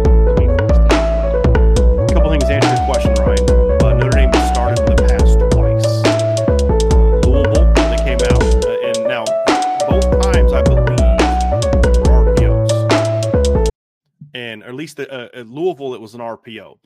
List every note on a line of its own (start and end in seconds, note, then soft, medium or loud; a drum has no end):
0.05 0.36 A1 loud
0.05 0.25 A4 medium
0.05 kick loud
0.26 0.46 B4 medium
0.37 0.60 E2 loud
0.37 kick medium
0.48 0.68 C#5 medium
0.59 0.69 A2 loud
0.59 cross-stick medium
0.69 1.41 A1 loud
0.69 0.89 D5 medium
0.69 kick loud
0.91 1.21 E5 medium
0.91 snare loud
0.91 clap loud
1.23 1.33 C#5 medium
1.34 1.53 B4 medium
1.44 1.54 A2 loud
1.44 kick loud
1.55 1.76 A1 loud
1.55 1.75 A4 medium
1.55 kick medium
1.55 cross-stick medium
1.76 1.99 B1 loud
1.76 1.96 B4 medium
1.76 kick loud
1.76 closed hi-hat medium
1.98 2.08 B2 loud
1.98 2.18 C#5 medium
2.09 2.53 B1 loud
2.09 kick medium
2.09 closed hi-hat medium
2.19 2.39 D5 medium
2.41 2.61 E5 medium
2.41 closed hi-hat medium
2.51 2.80 B2 loud
2.62 2.92 F#5 medium
2.62 snare loud
2.62 clap loud
2.62 closed hi-hat medium
2.69 closed hi-hat medium
2.76 3.04 B1 loud
2.76 closed hi-hat medium
2.94 3.04 D5 medium
2.94 closed hi-hat medium
3.05 3.26 B1 loud
3.05 3.25 C#5 medium
3.16 closed hi-hat medium
3.26 3.47 B1 loud
3.26 3.46 B4 medium
3.37 closed hi-hat medium
3.48 3.71 B1 loud
3.48 3.68 B4 medium
3.48 kick loud
3.48 closed hi-hat medium
3.69 3.80 D2 loud
3.69 3.89 C#5 medium
3.80 4.11 B2 loud
3.80 kick medium
3.80 closed hi-hat medium
3.91 4.11 D5 medium
4.02 cross-stick medium
4.12 4.67 B1 loud
4.12 4.32 E5 medium
4.12 kick loud
4.12 closed hi-hat medium
4.34 4.64 F#5 medium
4.34 snare loud
4.34 clap loud
4.55 closed hi-hat medium
4.66 4.78 B2 loud
4.66 4.76 D5 medium
4.76 4.87 B1 loud
4.76 4.96 C#5 medium
4.76 closed hi-hat medium
4.87 4.97 B1 loud
4.87 kick medium
4.98 5.18 B1 loud
4.98 5.18 B4 medium
4.98 kick medium
4.98 cross-stick medium
4.98 closed hi-hat medium
5.09 closed hi-hat medium
5.19 5.50 A1 loud
5.19 5.39 A4 medium
5.19 kick loud
5.19 closed hi-hat medium
5.41 5.61 B4 medium
5.52 6.44 A2 loud
5.52 kick medium
5.52 closed hi-hat medium
5.63 5.82 C#5 medium
5.84 6.03 D5 medium
5.84 closed hi-hat medium
6.05 6.35 E5 medium
6.05 snare loud
6.05 clap loud
6.05 closed hi-hat medium
6.12 closed hi-hat medium
6.19 closed hi-hat medium
6.37 6.47 C#5 medium
6.37 closed hi-hat medium
6.48 6.68 C#2 loud
6.48 6.68 B4 medium
6.59 closed hi-hat medium
6.69 6.90 A1 loud
6.69 6.89 A4 medium
6.80 closed hi-hat medium
6.91 7.22 A1 loud
6.91 7.10 A4 medium
6.91 kick loud
6.91 closed hi-hat medium
7.12 7.32 B4 medium
7.23 7.46 E2 loud
7.23 kick medium
7.23 closed hi-hat medium
7.33 7.53 C#5 medium
7.44 7.55 A2 loud
7.44 cross-stick medium
7.55 8.27 A1 loud
7.55 7.75 D5 medium
7.55 kick loud
7.55 closed hi-hat medium
7.76 8.07 E5 medium
7.76 snare loud
7.76 clap loud
7.98 closed hi-hat medium
8.09 8.19 C#5 medium
8.19 8.39 B4 medium
8.19 closed hi-hat medium
8.25 closed hi-hat medium
8.30 8.40 A2 loud
8.30 kick medium
8.30 closed hi-hat medium
8.35 closed hi-hat soft
8.41 8.61 B1 loud
8.41 8.61 A4 medium
8.41 kick medium
8.41 cross-stick loud
8.41 open hi-hat medium
8.51 closed hi-hat medium
8.62 8.82 B4 medium
8.62 closed hi-hat medium
8.84 9.03 C#5 medium
8.94 closed hi-hat medium
9.05 9.25 D5 medium
9.26 9.46 E5 medium
9.26 closed hi-hat medium
9.48 9.78 F#5 medium
9.48 snare loud
9.48 clap loud
9.48 closed hi-hat medium
9.55 closed hi-hat medium
9.62 closed hi-hat medium
9.80 9.90 D5 medium
9.80 closed hi-hat medium
9.91 10.11 B1 loud
9.91 10.10 C#5 medium
10.02 closed hi-hat medium
10.12 10.33 B1 loud
10.12 10.32 B4 medium
10.23 closed hi-hat medium
10.34 10.57 B1 loud
10.34 10.53 B4 medium
10.34 kick loud
10.34 closed hi-hat medium
10.55 10.65 D2 loud
10.55 10.75 C#5 medium
10.66 10.97 B2 loud
10.66 kick medium
10.66 closed hi-hat medium
10.77 10.96 D5 medium
10.87 cross-stick medium
10.98 11.53 B1 loud
10.98 11.18 E5 medium
10.98 kick loud
10.98 closed hi-hat medium
11.19 11.50 F#5 medium
11.19 snare loud
11.19 clap loud
11.41 closed hi-hat medium
11.51 11.64 B2 loud
11.51 11.61 D5 medium
11.62 11.72 B1 loud
11.62 11.82 C#5 medium
11.62 closed hi-hat medium
11.73 11.83 B1 loud
11.73 kick loud
11.83 12.04 B1 loud
11.83 12.03 B4 medium
11.83 kick medium
11.83 cross-stick medium
11.83 closed hi-hat medium
11.94 closed hi-hat medium
12.05 12.36 A1 loud
12.05 12.25 A4 medium
12.05 kick loud
12.05 closed hi-hat medium
12.26 12.46 B4 medium
12.37 13.30 A2 loud
12.37 kick medium
12.37 closed hi-hat medium
12.48 12.68 C#5 medium
12.69 12.89 D5 medium
12.69 closed hi-hat medium
12.91 13.21 E5 medium
12.91 snare loud
12.91 clap loud
12.91 closed hi-hat medium
12.98 closed hi-hat medium
13.05 closed hi-hat medium
13.23 13.33 C#5 medium
13.23 closed hi-hat medium
13.34 13.54 C#2 loud
13.34 13.53 B4 medium
13.45 closed hi-hat medium
13.55 13.70 A1 loud
13.55 13.70 A4 medium
13.66 closed hi-hat medium